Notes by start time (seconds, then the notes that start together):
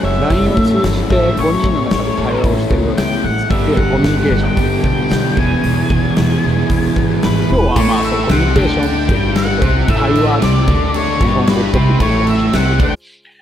Already playing: F#3 C#4 F#4 A4
0.03 F#1 C#5 E5
0.30 F#1 F#3 C#4 E4 F#4 A4, kick, open hi-hat
0.57 A1 A3, kick
0.84 G1 E4, snare, open hi-hat
1.10 A1 A3 C#4 E4 A4 E5, kick, snare
1.37 A1 A3 C#5, open hi-hat
1.64 A1 C#5, kick
1.90 A1 A4, snare, open hi-hat
2.17 A1 A3 C#4 E4 A4 C#5
2.44 A1 E4, kick, open hi-hat
2.71 C#2 B3, kick
2.97 C#2 E4 G5, snare, open hi-hat
3.24 A1 A4 F#5
3.50 G1 G2 D3 G3 B3 D4 G4 E5, kick, open hi-hat
3.77 G1 G4 F#5, kick
4.04 G1 D4, snare, open hi-hat
4.30 G1 G4
4.45 G5
4.57 G1 G3 B3 D4 G4, kick, open hi-hat
4.84 B1 G3 G5, kick
5.11 B1 B3, snare, open hi-hat
5.37 E1 E2 B2 E3 B3 E4 G#4 G#5, kick
5.64 E1 E3, open hi-hat
5.90 E1 G#4, kick
6.16 E1 E4, snare, open hi-hat
6.44 E1 E3 B3 E4 G#4
6.70 E1 B3, kick, open hi-hat
6.96 G#1 E3, kick
7.23 G#1 B3 B4, snare, open hi-hat
7.50 E1 E4
7.76 A1 A2 A3 C#5, kick, crash
8.03 E5, crash
8.29 C2 C3 C4 F#5, snare, crash
8.55 D2 D3 D4 G5, kick, crash
8.83 crash
9.09 G1 G2 G3, kick, crash
9.36 F#5, snare, crash
9.61 C2 C3 C4, kick, crash
9.88 A1 A2 A3 E5, kick, crash
10.15 crash
10.41 C2 C3 C4 D5, snare, crash
10.68 D2 D3 D4, kick, crash
10.94 C#5, crash
11.20 G1 G2 G3, kick, crash
11.47 B4, snare, crash
11.74 C2 C3 C4, kick, crash
11.99 A1 A2 A3 C#5, kick, crash
12.27 E5, crash
12.53 C2 C3 C4 F#5, snare, crash
12.80 D2 D3 D4 G5, kick, crash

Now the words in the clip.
LINE を通じて5人の中で対話をしてるわけじゃないですか。いわゆるコミュニケーションを取ってるわけですよね。はい。今日はまあ、そう、コミュニケーションっていうことよりも対話っていう日本語っぽく言うかもしれないけど、